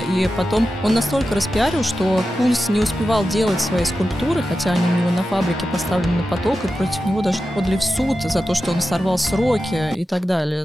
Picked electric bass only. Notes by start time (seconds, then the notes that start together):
Already playing: A#2
0.25 G#2
0.57 F2
0.90 D2
1.21 D2
1.54 D2
2.18 A#2
2.82 D#2
3.48 D2
3.79 F2
4.11 D2
4.77 A#2
5.40 D#2
6.04 D2
6.37 F2
6.69 D2
7.03 D2
7.34 D2
7.65 D2
7.98 D2
8.30 D2
8.64 D2
8.97 D2
9.27 D2
9.59 D2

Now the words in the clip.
И потом он настолько распиарил, что Кунс не успевал делать свои скульптуры, хотя они у него на фабрике поставлены на поток, и против него даже подали в суд за то, что он сорвал сроки и так далее.